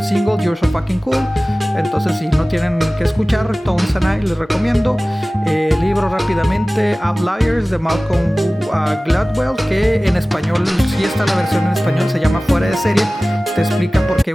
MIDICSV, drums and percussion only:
0, 0, Header, 1, 2, 480
1, 0, Start_track
1, 0, Tempo, 483871
1, 634, Time_signature, 7, 3, 24, 8
1, 14116, End_track
2, 0, Start_track
2, 0, Title_t, "Drums"
2, 157, Note_on_c, 9, 42, 43
2, 257, Note_off_c, 9, 42, 0
2, 399, Note_on_c, 9, 42, 50
2, 498, Note_off_c, 9, 42, 0
2, 634, Note_on_c, 9, 36, 88
2, 637, Note_on_c, 9, 42, 61
2, 733, Note_off_c, 9, 36, 0
2, 736, Note_off_c, 9, 42, 0
2, 880, Note_on_c, 9, 42, 53
2, 980, Note_off_c, 9, 42, 0
2, 1118, Note_on_c, 9, 37, 84
2, 1118, Note_on_c, 9, 42, 74
2, 1218, Note_off_c, 9, 37, 0
2, 1218, Note_off_c, 9, 42, 0
2, 1350, Note_on_c, 9, 36, 65
2, 1353, Note_on_c, 9, 42, 55
2, 1450, Note_off_c, 9, 36, 0
2, 1453, Note_off_c, 9, 42, 0
2, 1594, Note_on_c, 9, 42, 70
2, 1693, Note_off_c, 9, 42, 0
2, 1832, Note_on_c, 9, 42, 49
2, 1931, Note_off_c, 9, 42, 0
2, 2065, Note_on_c, 9, 42, 53
2, 2165, Note_off_c, 9, 42, 0
2, 2303, Note_on_c, 9, 42, 61
2, 2305, Note_on_c, 9, 36, 79
2, 2402, Note_off_c, 9, 42, 0
2, 2405, Note_off_c, 9, 36, 0
2, 2548, Note_on_c, 9, 42, 47
2, 2647, Note_off_c, 9, 42, 0
2, 2787, Note_on_c, 9, 37, 87
2, 2787, Note_on_c, 9, 42, 66
2, 2886, Note_off_c, 9, 37, 0
2, 2886, Note_off_c, 9, 42, 0
2, 3026, Note_on_c, 9, 36, 67
2, 3028, Note_on_c, 9, 42, 52
2, 3125, Note_off_c, 9, 36, 0
2, 3127, Note_off_c, 9, 42, 0
2, 3262, Note_on_c, 9, 42, 54
2, 3264, Note_on_c, 9, 36, 79
2, 3362, Note_off_c, 9, 42, 0
2, 3363, Note_off_c, 9, 36, 0
2, 3504, Note_on_c, 9, 42, 44
2, 3603, Note_off_c, 9, 42, 0
2, 3624, Note_on_c, 9, 36, 38
2, 3723, Note_off_c, 9, 36, 0
2, 3747, Note_on_c, 9, 38, 50
2, 3846, Note_off_c, 9, 38, 0
2, 3863, Note_on_c, 9, 36, 69
2, 3963, Note_off_c, 9, 36, 0
2, 3983, Note_on_c, 9, 36, 80
2, 3985, Note_on_c, 9, 42, 57
2, 4083, Note_off_c, 9, 36, 0
2, 4084, Note_off_c, 9, 42, 0
2, 4224, Note_on_c, 9, 42, 51
2, 4323, Note_off_c, 9, 42, 0
2, 4465, Note_on_c, 9, 37, 99
2, 4465, Note_on_c, 9, 42, 69
2, 4564, Note_off_c, 9, 37, 0
2, 4564, Note_off_c, 9, 42, 0
2, 4706, Note_on_c, 9, 36, 65
2, 4707, Note_on_c, 9, 42, 49
2, 4805, Note_off_c, 9, 36, 0
2, 4806, Note_off_c, 9, 42, 0
2, 4948, Note_on_c, 9, 42, 65
2, 5047, Note_off_c, 9, 42, 0
2, 5187, Note_on_c, 9, 42, 45
2, 5287, Note_off_c, 9, 42, 0
2, 5426, Note_on_c, 9, 42, 46
2, 5525, Note_off_c, 9, 42, 0
2, 5660, Note_on_c, 9, 42, 66
2, 5663, Note_on_c, 9, 36, 77
2, 5759, Note_off_c, 9, 42, 0
2, 5763, Note_off_c, 9, 36, 0
2, 5903, Note_on_c, 9, 42, 56
2, 6002, Note_off_c, 9, 42, 0
2, 6140, Note_on_c, 9, 37, 84
2, 6140, Note_on_c, 9, 42, 66
2, 6239, Note_off_c, 9, 37, 0
2, 6239, Note_off_c, 9, 42, 0
2, 6386, Note_on_c, 9, 36, 71
2, 6386, Note_on_c, 9, 42, 55
2, 6485, Note_off_c, 9, 36, 0
2, 6486, Note_off_c, 9, 42, 0
2, 6629, Note_on_c, 9, 42, 67
2, 6728, Note_off_c, 9, 42, 0
2, 6868, Note_on_c, 9, 42, 47
2, 6968, Note_off_c, 9, 42, 0
2, 7108, Note_on_c, 9, 42, 48
2, 7208, Note_off_c, 9, 42, 0
2, 7348, Note_on_c, 9, 36, 87
2, 7349, Note_on_c, 9, 42, 65
2, 7448, Note_off_c, 9, 36, 0
2, 7448, Note_off_c, 9, 42, 0
2, 7591, Note_on_c, 9, 42, 54
2, 7690, Note_off_c, 9, 42, 0
2, 7831, Note_on_c, 9, 37, 82
2, 7831, Note_on_c, 9, 42, 62
2, 7930, Note_off_c, 9, 37, 0
2, 7930, Note_off_c, 9, 42, 0
2, 8069, Note_on_c, 9, 36, 69
2, 8069, Note_on_c, 9, 42, 52
2, 8168, Note_off_c, 9, 36, 0
2, 8168, Note_off_c, 9, 42, 0
2, 8311, Note_on_c, 9, 42, 64
2, 8410, Note_off_c, 9, 42, 0
2, 8549, Note_on_c, 9, 42, 50
2, 8648, Note_off_c, 9, 42, 0
2, 8791, Note_on_c, 9, 42, 54
2, 8890, Note_off_c, 9, 42, 0
2, 9027, Note_on_c, 9, 42, 64
2, 9028, Note_on_c, 9, 36, 89
2, 9126, Note_off_c, 9, 42, 0
2, 9127, Note_off_c, 9, 36, 0
2, 9268, Note_on_c, 9, 42, 55
2, 9367, Note_off_c, 9, 42, 0
2, 9506, Note_on_c, 9, 37, 96
2, 9506, Note_on_c, 9, 42, 74
2, 9605, Note_off_c, 9, 37, 0
2, 9605, Note_off_c, 9, 42, 0
2, 9748, Note_on_c, 9, 36, 62
2, 9752, Note_on_c, 9, 42, 55
2, 9847, Note_off_c, 9, 36, 0
2, 9851, Note_off_c, 9, 42, 0
2, 9987, Note_on_c, 9, 36, 82
2, 9988, Note_on_c, 9, 48, 43
2, 10086, Note_off_c, 9, 36, 0
2, 10087, Note_off_c, 9, 48, 0
2, 10226, Note_on_c, 9, 47, 57
2, 10325, Note_off_c, 9, 47, 0
2, 10346, Note_on_c, 9, 45, 48
2, 10446, Note_off_c, 9, 45, 0
2, 10465, Note_on_c, 9, 43, 69
2, 10564, Note_off_c, 9, 43, 0
2, 10585, Note_on_c, 9, 38, 63
2, 10684, Note_off_c, 9, 38, 0
2, 10705, Note_on_c, 9, 36, 105
2, 10706, Note_on_c, 9, 49, 92
2, 10707, Note_on_c, 9, 82, 61
2, 10804, Note_off_c, 9, 36, 0
2, 10806, Note_off_c, 9, 49, 0
2, 10806, Note_off_c, 9, 82, 0
2, 10946, Note_on_c, 9, 38, 35
2, 10946, Note_on_c, 9, 42, 64
2, 11045, Note_off_c, 9, 38, 0
2, 11045, Note_off_c, 9, 42, 0
2, 11181, Note_on_c, 9, 38, 111
2, 11181, Note_on_c, 9, 42, 73
2, 11280, Note_off_c, 9, 38, 0
2, 11280, Note_off_c, 9, 42, 0
2, 11424, Note_on_c, 9, 42, 59
2, 11523, Note_off_c, 9, 42, 0
2, 11664, Note_on_c, 9, 42, 79
2, 11669, Note_on_c, 9, 82, 58
2, 11763, Note_off_c, 9, 42, 0
2, 11768, Note_off_c, 9, 82, 0
2, 11905, Note_on_c, 9, 42, 50
2, 11915, Note_on_c, 9, 82, 19
2, 12004, Note_off_c, 9, 42, 0
2, 12014, Note_off_c, 9, 82, 0
2, 12146, Note_on_c, 9, 36, 75
2, 12148, Note_on_c, 9, 42, 57
2, 12245, Note_off_c, 9, 36, 0
2, 12247, Note_off_c, 9, 42, 0
2, 12386, Note_on_c, 9, 42, 71
2, 12387, Note_on_c, 9, 36, 87
2, 12395, Note_on_c, 9, 82, 59
2, 12486, Note_off_c, 9, 36, 0
2, 12486, Note_off_c, 9, 42, 0
2, 12494, Note_off_c, 9, 82, 0
2, 12627, Note_on_c, 9, 42, 63
2, 12726, Note_off_c, 9, 42, 0
2, 12867, Note_on_c, 9, 38, 101
2, 12867, Note_on_c, 9, 42, 83
2, 12966, Note_off_c, 9, 38, 0
2, 12966, Note_off_c, 9, 42, 0
2, 13110, Note_on_c, 9, 42, 63
2, 13209, Note_off_c, 9, 42, 0
2, 13350, Note_on_c, 9, 42, 72
2, 13362, Note_on_c, 9, 82, 54
2, 13450, Note_off_c, 9, 42, 0
2, 13461, Note_off_c, 9, 82, 0
2, 13589, Note_on_c, 9, 42, 57
2, 13599, Note_on_c, 9, 82, 19
2, 13688, Note_off_c, 9, 42, 0
2, 13698, Note_off_c, 9, 82, 0
2, 13831, Note_on_c, 9, 36, 78
2, 13832, Note_on_c, 9, 42, 60
2, 13930, Note_off_c, 9, 36, 0
2, 13931, Note_off_c, 9, 42, 0
2, 14070, Note_on_c, 9, 42, 79
2, 14071, Note_on_c, 9, 36, 110
2, 14077, Note_on_c, 9, 82, 56
2, 14116, Note_off_c, 9, 36, 0
2, 14116, Note_off_c, 9, 42, 0
2, 14116, Note_off_c, 9, 82, 0
2, 14116, End_track
0, 0, End_of_file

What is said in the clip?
single, You're So Fucking Cool. Entonces, si no tienen que escuchar, Tones and I les recomiendo. Eh, libro rápidamente, Outliers de Malcolm uh, Gladwell, que en español, si está la versión en español, se llama Fuera de Serie. Te explica por qué